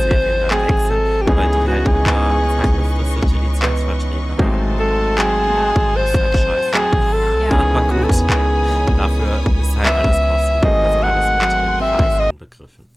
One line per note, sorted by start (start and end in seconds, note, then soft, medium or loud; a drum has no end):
0.00 0.66 G#1 loud
0.00 1.28 G#2 medium
0.00 0.48 F#3 medium
0.00 1.23 F#3 medium
0.00 1.25 G#3 medium
0.00 0.49 A3 medium
0.00 1.23 A3 medium
0.00 0.50 C4 medium
0.00 1.24 C4 medium
0.00 1.24 D#4 medium
0.00 1.24 F#4 medium
0.00 0.53 C5 loud
0.00 1.24 C5 medium
0.00 1.24 G#5 medium
0.00 1.24 A5 medium
0.11 kick medium
0.50 1.35 F#3 medium
0.50 1.36 A3 medium
0.50 1.36 C4 medium
0.50 0.91 G#4 medium
0.50 clap loud
0.69 1.25 G#1 medium
0.69 kick medium
0.90 1.23 A4 medium
1.22 1.30 G4 medium
1.26 1.84 C#2 medium
1.26 4.39 C#3 medium
1.26 4.34 E3 medium
1.26 4.35 B3 medium
1.26 4.35 C#4 medium
1.26 4.36 D#4 medium
1.26 1.67 G#4 medium
1.26 4.36 G#4 medium
1.26 4.36 B4 medium
1.26 4.36 C#5 medium
1.26 4.36 D#5 medium
1.26 4.36 C#6 medium
1.26 kick loud
1.66 2.05 B3 medium
1.66 1.89 F#4 medium
1.86 2.05 C#2 loud
1.86 3.03 G#4 medium
1.86 kick medium
2.05 2.62 C#2 loud
2.05 3.60 E3 medium
2.05 3.61 B3 medium
2.05 2.44 D#4 medium
2.05 clap loud
2.44 2.64 C#4 medium
2.64 3.20 C#2 loud
2.64 3.61 D#4 medium
2.64 kick medium
3.23 4.35 C#2 loud
3.23 kick medium
3.61 4.47 E3 medium
3.61 4.47 B3 medium
3.61 4.81 D#4 medium
3.61 clap loud
4.38 5.72 G#1 loud
4.38 7.51 G#2 medium
4.38 7.46 F#3 medium
4.38 7.48 G#3 medium
4.38 7.47 A3 medium
4.38 7.47 C4 medium
4.38 7.48 D#4 medium
4.38 7.48 F#5 medium
4.38 7.48 G#5 medium
4.38 7.48 A5 medium
4.38 7.48 C6 medium
4.38 kick loud
4.78 5.17 A3 medium
4.78 5.20 A4 medium
5.17 6.72 F#3 medium
5.17 6.72 A3 medium
5.17 5.55 C4 medium
5.17 5.98 G#4 loud
5.17 clap loud
5.56 6.73 C4 medium
5.76 6.13 G#1 medium
5.76 kick medium
5.96 6.76 C5 loud
6.14 6.52 G#1 loud
6.14 kick medium
6.34 kick medium
6.73 7.59 F#3 medium
6.73 7.59 A3 medium
6.73 7.59 C4 medium
6.73 7.15 G#4 medium
6.73 clap loud
6.93 7.34 G#1 loud
6.93 kick medium
7.13 7.52 A4 medium
7.32 7.50 C2 loud
7.50 8.07 C#2 loud
7.50 10.63 C#3 medium
7.50 10.59 D#3 medium
7.50 10.58 B3 medium
7.50 10.59 C#4 medium
7.50 7.92 G#4 medium
7.50 10.60 G#4 medium
7.50 10.59 C#5 medium
7.50 10.60 G#5 medium
7.50 10.60 B5 medium
7.50 10.60 D#6 medium
7.50 kick loud
7.56 10.61 E3 medium
7.90 8.28 B3 medium
7.90 8.05 F#4 medium
8.04 8.12 A4 medium
8.09 8.28 E2 loud
8.09 9.27 G#4 medium
8.09 kick loud
8.29 8.85 C#2 loud
8.29 9.84 E3 medium
8.29 9.84 B3 medium
8.29 8.67 D#4 medium
8.29 clap loud
8.68 9.88 D#4 medium
8.88 9.44 C#2 medium
8.88 kick medium
9.46 10.02 C#2 loud
9.46 kick medium
9.85 10.70 E3 medium
9.85 10.71 B3 medium
9.85 10.66 E5 loud
9.85 clap loud
10.04 10.61 C#2 loud
10.04 kick medium
10.61 11.95 G#1 loud
10.61 12.30 G#2 medium
10.61 12.30 D#3 medium
10.61 12.30 F#3 medium
10.61 12.30 A3 medium
10.61 12.30 C4 medium
10.61 12.30 G#4 medium
10.61 11.05 D#5 loud
10.61 12.30 F#5 medium
10.61 12.30 G#5 medium
10.61 12.30 C6 medium
10.61 kick loud
11.02 11.40 A3 medium
11.02 11.80 F#5 loud
11.41 12.30 F#3 medium
11.41 12.30 A3 medium
11.41 11.78 C4 medium
11.41 clap loud
11.80 12.30 C4 medium
11.80 12.22 E5 medium
11.99 12.30 G#1 medium
11.99 kick medium
12.20 12.30 D#5 loud